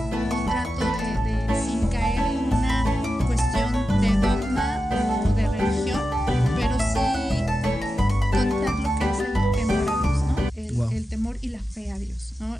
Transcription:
Already playing: upright bass A2, steel-string acoustic guitar A2, five-string banjo A3 E4, mandolin E5
0.11 steel-string acoustic guitar E3 A3 B3 E4, five-string banjo E3, mandolin A3 E4 B4 A5
0.31 five-string banjo A3, mandolin C#6
0.46 upright bass E2, steel-string acoustic guitar E2, five-string banjo A4, mandolin B5
0.65 five-string banjo E4, mandolin C#6
0.80 steel-string acoustic guitar E3 A3 B3 E4, mandolin A3 E4 B4 A5 B5, five-string banjo E4
0.99 five-string banjo A3, mandolin A5
1.14 upright bass A1, steel-string acoustic guitar A2, five-string banjo A3
1.33 five-string banjo C#4
1.48 steel-string acoustic guitar E3 A3 C#4 E4, mandolin A3 E4 C#5 A5, five-string banjo A4
1.67 five-string banjo C#4
1.82 upright bass E1, steel-string acoustic guitar E2, five-string banjo E4
2.01 five-string banjo A4
2.16 steel-string acoustic guitar E3 A3 C#4 E4, mandolin A3 E4 C#5 A5, five-string banjo E4
2.36 five-string banjo A3
2.51 upright bass A1, steel-string acoustic guitar A2, five-string banjo A3, mandolin A5
2.69 five-string banjo C#4, mandolin B5
2.85 steel-string acoustic guitar E3 A3 C#4 E4, mandolin A3 E4 C#5 A5 C#6, five-string banjo A4
3.03 five-string banjo C#4, steel-string acoustic guitar C#4 E4, mandolin D6
3.19 upright bass B1, steel-string acoustic guitar B2, five-string banjo E4, mandolin C#6
3.38 five-string banjo A4, mandolin A5
3.53 upright bass A1, steel-string acoustic guitar A2, mandolin A3 E4 C#5 E5 A5, five-string banjo E4
3.73 five-string banjo A3, mandolin C#5
3.89 upright bass G1, steel-string acoustic guitar G2, five-string banjo D4, mandolin B4
4.07 five-string banjo G4, mandolin D5
4.22 steel-string acoustic guitar D3 G3 B3 G4, mandolin B3 G4 D5 E5 G5, five-string banjo A4
4.40 steel-string acoustic guitar B3 G4, five-string banjo G4, mandolin F5
4.56 upright bass D2, steel-string acoustic guitar D3, five-string banjo A4, mandolin F#5
4.75 five-string banjo G4
4.91 steel-string acoustic guitar D3 G3 B3 G4, mandolin B3 G4 D5 G5, five-string banjo B3
5.09 five-string banjo A4
5.25 upright bass G1, steel-string acoustic guitar G2, five-string banjo B3
5.43 five-string banjo D4
5.58 upright bass D2, steel-string acoustic guitar D3 G3 B3 G4, mandolin B3 G4 D5 G5, five-string banjo A4
5.77 steel-string acoustic guitar B3 G4, five-string banjo D4
5.93 upright bass C#2, steel-string acoustic guitar D3, five-string banjo G4, mandolin D5
6.12 mandolin G4, five-string banjo A4
6.27 upright bass B1, steel-string acoustic guitar D3 G3 B3 G4, mandolin B3 G4 B4 D5 G5, five-string banjo G4
6.46 five-string banjo B3, mandolin D5
6.61 upright bass A1, steel-string acoustic guitar A2, five-string banjo A3, mandolin C#5
6.79 five-string banjo C#4, mandolin E5
6.95 steel-string acoustic guitar E3 A3 C#4 E4, mandolin A3 E4 C#5 G5 A5, five-string banjo A4
7.14 five-string banjo C#4, steel-string acoustic guitar C#4 E4, mandolin F#5
7.30 upright bass E1, steel-string acoustic guitar E2, five-string banjo E4, mandolin E5
7.48 five-string banjo A4, mandolin A5
7.63 steel-string acoustic guitar E3 A3 C#4 E4, mandolin A3 E4 C#5 A5 C#6, five-string banjo E4
7.82 five-string banjo A3, mandolin A#5
7.98 upright bass G1, steel-string acoustic guitar G2, five-string banjo B3, mandolin B5
8.09 mandolin C#6
8.22 mandolin B5
8.32 steel-string acoustic guitar D3 G3 B3 G4, mandolin B3 G4 D5 G5 A5, five-string banjo A4
8.51 five-string banjo D4, mandolin C#6
8.67 upright bass D2, steel-string acoustic guitar D3, five-string banjo G4, mandolin D6
8.85 five-string banjo A4, mandolin C#6
9.00 steel-string acoustic guitar D3 G3 B3 G4, mandolin B3 G4 D5 G5 B5, five-string banjo G4
9.18 five-string banjo B3, steel-string acoustic guitar B3 G4, mandolin A5
9.35 upright bass G1, steel-string acoustic guitar G2, five-string banjo A3, mandolin B5
9.43 five-string banjo B3
9.53 mandolin C#6
9.68 upright bass D2, steel-string acoustic guitar D3 G3 B3 G4, mandolin B3 G4 D5 G5 D6, five-string banjo G4
9.87 steel-string acoustic guitar B3 G4, five-string banjo A4, mandolin D#6
10.03 upright bass C#2, steel-string acoustic guitar D3, five-string banjo D4, mandolin D6
10.21 five-string banjo G4
10.37 upright bass B1, steel-string acoustic guitar D3 G3 B3 G4, mandolin B3 G4 D5 G5, five-string banjo B3

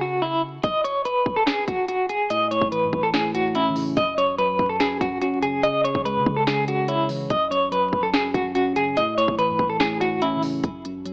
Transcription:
Already playing: 808-style bass C#3
0.01 clean electric guitar F#4
0.22 clean electric guitar E4
0.63 808-style bass F#1, clean electric guitar D#5, kick, closed hi-hat
0.84 clean electric guitar C#5, closed hi-hat
1.05 clean electric guitar B4, closed hi-hat
1.26 808-style bass F#1, kick
1.36 clean electric guitar A4
1.47 clean electric guitar G#4, snare, closed hi-hat
1.68 808-style bass F#1, clean electric guitar F#4, kick, closed hi-hat
1.88 clean electric guitar F#4, closed hi-hat
2.09 clean electric guitar G#4, closed hi-hat
2.30 tine electric piano A2, clean electric guitar D#5, closed hi-hat
2.51 tine electric piano A2, clean electric guitar C#5, closed hi-hat
2.61 808-style bass A1, kick
2.71 tine electric piano E3, clean electric guitar B4, closed hi-hat
2.82 808-style bass A2
2.93 808-style bass A1, kick
3.03 clean electric guitar A4
3.13 tine electric piano A2, clean electric guitar G#4, snare, closed hi-hat
3.35 tine electric piano A2, clean electric guitar F#4, closed hi-hat
3.55 tine electric piano C#4, clean electric guitar E4, closed hi-hat
3.66 808-style bass E3
3.76 tine electric piano C#3, open hi-hat
3.97 808-style bass F#1, tine electric piano F#2, clean electric guitar D#5, kick, closed hi-hat
4.18 tine electric piano F#2, clean electric guitar C#5, closed hi-hat
4.28 808-style bass A1
4.39 tine electric piano F#3, clean electric guitar B4, closed hi-hat
4.59 808-style bass F#2, kick
4.69 clean electric guitar A4
4.80 tine electric piano F#2, clean electric guitar G#4, snare, closed hi-hat
5.01 808-style bass F#1, tine electric piano F#2, clean electric guitar F#4, kick, closed hi-hat
5.22 tine electric piano C#4, clean electric guitar F#4, closed hi-hat
5.42 tine electric piano C#3, clean electric guitar G#4, closed hi-hat
5.63 tine electric piano C#3, clean electric guitar D#5, closed hi-hat
5.84 tine electric piano C#3, clean electric guitar C#5, closed hi-hat
5.95 808-style bass C#2, kick
6.05 tine electric piano G#3, clean electric guitar B4, closed hi-hat
6.16 808-style bass C#3
6.26 808-style bass C#3, kick
6.36 clean electric guitar A4
6.47 tine electric piano C#3, clean electric guitar G#4, snare, closed hi-hat
6.67 tine electric piano C#3, clean electric guitar F#4, closed hi-hat
6.88 clean electric guitar E4, tine electric piano C#5, closed hi-hat
7.09 tine electric piano E3, open hi-hat
7.30 808-style bass F#1, tine electric piano F#2, clean electric guitar D#5, kick, closed hi-hat
7.51 tine electric piano F#2, clean electric guitar C#5, closed hi-hat
7.71 tine electric piano F#3, clean electric guitar B4, closed hi-hat
7.93 808-style bass F#1, kick
8.03 clean electric guitar A4
8.13 tine electric piano F#2, clean electric guitar G#4, snare, closed hi-hat
8.34 808-style bass F#1, tine electric piano F#2, clean electric guitar F#4, kick, closed hi-hat
8.55 tine electric piano C#4, clean electric guitar F#4, closed hi-hat
8.76 tine electric piano C#3, clean electric guitar G#4, closed hi-hat
8.97 tine electric piano A2, clean electric guitar D#5, closed hi-hat
9.18 tine electric piano A2, clean electric guitar C#5, closed hi-hat
9.28 808-style bass A1, kick
9.38 tine electric piano E3, clean electric guitar B4, closed hi-hat
9.49 808-style bass A2
9.59 808-style bass A1, kick
9.70 clean electric guitar A4
9.80 tine electric piano A2, clean electric guitar G#4, snare, closed hi-hat
10.01 tine electric piano A2, clean electric guitar F#4, closed hi-hat
10.22 tine electric piano C#4, clean electric guitar E4, closed hi-hat
10.32 808-style bass E3
10.43 tine electric piano C#3, open hi-hat
10.63 808-style bass F#1, tine electric piano F#2, kick, closed hi-hat
10.84 tine electric piano F#2, closed hi-hat
10.95 808-style bass A1
11.05 tine electric piano F#3, closed hi-hat

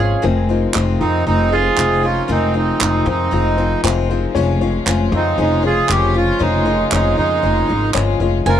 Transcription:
Already playing: upright piano F1 F2 A#4 C5, upright bass G#1, string section C#3 F3 A#3 F4, steel-string acoustic guitar F4, mandolin G#4 C#5 F5
0.00 upright piano F3 C#4 G#4 C#5, steel-string acoustic guitar G#3 C#4
0.22 upright bass F1, upright piano F1 F2 F3 C4 D#4 G#4 C5, steel-string acoustic guitar F2 C3 D#3 G#3 C4 F4, string section C3 F3 G#3 D#4
0.49 steel-string acoustic guitar D#3 G#3 C4 F4, upright piano F3 C4 D#4 G#4 A#4
0.74 upright bass F1, steel-string acoustic guitar F2 C3 D#3 G#3 C4 F4, upright piano F3 C4 D#4 G#4 C5, clap
1.00 upright bass F2, steel-string acoustic guitar D#3 G#3 C4 F4, upright piano F3 C4 D#4 G#4 D#5, trumpet C4, accordion D#4
1.26 upright bass F1, steel-string acoustic guitar D#3 G#3 C4 F4, upright piano F3 C4 D#4 G#4 A#4, trumpet C4, accordion D#4
1.52 steel-string acoustic guitar D#3 G#3 C4 F4, upright piano F3 C4 D#4 G#4 C5, trumpet F4, accordion G#4
1.77 upright bass F1, steel-string acoustic guitar F2 C3 D#3 G#3 C4 F4, upright piano F3 C4 D#4 C5, clap
2.03 steel-string acoustic guitar D#3 G#3 C4 F4, upright piano F3 C4 D#4 G#4 C5, trumpet C#4, accordion F4
2.28 upright piano F1 F2 F3 C4 D#4 G#4 A#4, upright bass F1, steel-string acoustic guitar F2 C3 D#3 G#3 C4 F4, trumpet C4, accordion D#4
2.54 steel-string acoustic guitar D#3 G#3 C4 F4, upright piano F3 C4 D#4 G#4 D#5, trumpet C4, accordion D#4
2.80 upright bass F1, steel-string acoustic guitar F2 C3 D#3 G#3 C4 F4, upright piano F3 C4 D#4 G#4 C5, trumpet C4, accordion D#4, clap
3.05 upright bass F2, steel-string acoustic guitar D#3 G#3 C4 F4, upright piano F3 C4 D#4 G#4 C5, trumpet C4
3.09 accordion D#4
3.31 upright bass F1, steel-string acoustic guitar D#3 G#3 C4 F4, upright piano F3 C4 D#4 G#4 D#5
3.57 steel-string acoustic guitar D#3 G#3 C4 F4, upright piano F3 C4 D#4 G#4 C5
3.83 upright bass F1, steel-string acoustic guitar F2 C3 D#3 G#3 C4 F4, upright piano F3 C4 D#4 G#4 C5, clap
4.09 steel-string acoustic guitar D#3 G#3 C4 F4, upright piano F3 C4 D#4 G#4 C5
4.34 upright piano F1 F2 F3 G#3 C#4 G#4 C#5, upright bass F1, string section C#3 F4, steel-string acoustic guitar F3 G#3 C#4 F4
4.61 upright piano F3 G#3 C#4 G#4 C#5, steel-string acoustic guitar G#3 C#4 F4
4.86 upright bass F1, upright piano F3 G#3 C#4 G#4 C5, steel-string acoustic guitar F3 G#3 C#4 F4, clap
5.11 upright bass F2, upright piano F3 G#3 C#4 G#4 C#5, steel-string acoustic guitar G#3 C#4 F4, trumpet C4
5.16 accordion D#4
5.38 upright bass F1, upright piano F3 G#3 C#4 G#4 C5, steel-string acoustic guitar F3 G#3 C#4 F4, trumpet G#3, accordion D#4
5.62 upright piano F3 G#3 C#4 G#4 C#5, steel-string acoustic guitar G#3 C#4 F4, trumpet F4, accordion G#4
5.89 upright bass F1, steel-string acoustic guitar F3 G#3 C#4 F4, upright piano F3 G#3 C#4 G#4 A#4, trumpet C#4, accordion G4, clap
6.14 upright piano F3 G#3 C#4 G#4 C5, steel-string acoustic guitar G#3 C#4 F4, trumpet C#4, accordion F4
6.39 upright piano F1 F2 F3 G#3 C#4 G#4 C#5, upright bass F1, steel-string acoustic guitar F3 G#3 C#4 F4, trumpet G#3, string section A#3, accordion D#4
6.65 upright piano F3 G#3 C#4 G#4 A#4, steel-string acoustic guitar G#3 C#4 F4
6.91 upright bass F1, upright piano F3 G#3 C#4 G#4 C#5, steel-string acoustic guitar F3 G#3 C#4 F4, trumpet G#3, accordion D#4, clap
7.17 upright bass F2, upright piano F3 G#3 C#4 G#4 C#5, trumpet G#3, steel-string acoustic guitar G#3 C#4 F4, accordion D#4
7.42 upright bass F1, steel-string acoustic guitar F3 G#3 C#4 F4, upright piano F3 G#3 C#4 G#4 C#5
7.68 upright bass G#1, upright piano F3 G#3 C#4 G#4 D#5, steel-string acoustic guitar G#3 C#4 F4
7.94 upright bass G1, steel-string acoustic guitar F3 G#3 C#4 F4, upright piano F3 G#3 C#4 G#4 C#5, clap
8.20 upright bass F1, upright piano F3 G#3 C#4 G#4 C#5, steel-string acoustic guitar G#3 C#4 F4
8.46 upright bass F1, upright piano F1 F2 F3 C4 D#4 G#4 C5, steel-string acoustic guitar F2 C3 D#3 G#3 C4 F4, string section C3 F3 G#3 D#4, trumpet F4, accordion A#4, mandolin G#5

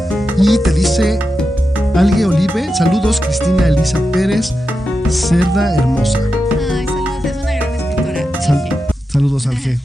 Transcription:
0.10 upright bass C2, upright piano G#3 G#4, vibraphone C5, high bongo, high conga, maracas
0.29 vibraphone A#4, high bongo, high conga, high timbale, maracas
0.47 upright piano C4 C5, vibraphone A#4, high conga, high timbale, maracas
0.65 upright bass C#2, high bongo, low bongo, high conga, high timbale, low timbale, maracas
0.84 upright piano F3 F4, vibraphone C#5, high bongo, high conga, maracas
1.02 upright piano F3 F4, high bongo, high conga, high timbale, maracas
1.21 high bongo, high conga, high timbale, maracas
1.39 upright piano B3 B4, high bongo, high conga, low timbale, maracas
1.57 upright bass C#2, high bongo, high conga, maracas
1.76 upright piano G#3 G#4, high bongo, high conga, high timbale, maracas
1.94 upright piano F3 F4, high conga, maracas
2.12 upright bass F#2, high bongo, low bongo, high conga, high timbale, low timbale, maracas
2.30 upright piano C#4 C#5, high bongo, high conga, maracas
2.49 vibraphone G#5, high bongo, high conga, high timbale, maracas
2.67 upright piano F4 F5, vibraphone F#5, high bongo, high conga, maracas
2.85 upright piano C#4 C#5, high bongo, high conga, high timbale, low timbale, maracas
3.03 upright bass C#2, upright piano A#3 A#4, vibraphone D#5, high bongo, high conga, maracas
3.22 vibraphone C#5, high bongo, high conga, high timbale, maracas
3.40 upright piano C#4 C#5, vibraphone C#5, high conga, high timbale, maracas
3.58 upright bass B1, high bongo, low bongo, high conga, high timbale, low timbale, maracas
3.76 upright piano F#3 F#4, vibraphone D#5, high bongo, high conga, maracas
3.94 upright piano F#3 F#4, high bongo, high conga, high timbale, maracas
4.14 high bongo, high conga, high timbale, maracas
4.31 upright piano B3 B4, high bongo, high conga, low timbale, maracas
4.49 upright bass B2, high bongo, high conga, maracas
4.68 upright piano A3 A4, high bongo, high conga, high timbale, maracas
4.86 upright piano F#3 F#4, high conga, maracas
5.05 upright bass C#2, high bongo, low bongo, high conga, high timbale, low timbale, maracas
5.23 upright piano A#3 A#4, high bongo, high conga, maracas
5.41 vibraphone G5, high bongo, high conga, high timbale, maracas
5.59 upright piano F4 F5, vibraphone F5, high bongo, high conga, maracas
5.78 upright piano A#3 A#4, high bongo, high conga, high timbale, low timbale, maracas
5.96 upright bass G#1, upright piano G#3 G#4, vibraphone C#5, high bongo, high conga, maracas
6.15 vibraphone A#4, high bongo, high conga, high timbale, maracas
6.33 upright piano A#3 A#4, vibraphone A#4, high conga, high timbale, maracas
6.51 upright bass F#1, high bongo, low bongo, high conga, high timbale, low timbale, maracas
6.69 upright piano F#3 F#4, high bongo, high conga, maracas
6.87 upright piano F#3 F#4, vibraphone A#5, high bongo, high conga, high timbale, maracas
7.06 vibraphone G#5, high bongo, high conga, high timbale, maracas
7.24 upright piano C#4 C#5, high bongo, high conga, low timbale, maracas
7.42 upright bass C#2, vibraphone E5, high bongo, high conga, maracas
7.60 upright piano A#3 A#4, vibraphone D#5, high bongo, high conga, high timbale, maracas
7.79 upright piano F#3 F#4, vibraphone D#5, high conga, maracas
7.97 upright bass F2, high bongo, low bongo, high conga, high timbale, low timbale, maracas
8.15 upright piano C4 C5, high bongo, high conga, maracas
8.34 vibraphone F5, high bongo, high conga, high timbale, maracas
8.52 upright piano F4 F5, vibraphone D#5, high bongo, high conga, maracas
8.71 upright piano C4 C5, high bongo, high conga, high timbale, low timbale, maracas
8.88 upright bass F2

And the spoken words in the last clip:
Y te dice Alge Olive, saludos Cristina Elisa Pérez, Cerda Hermosa. Ay, saludos, es una gran escritora. saludos, Alge.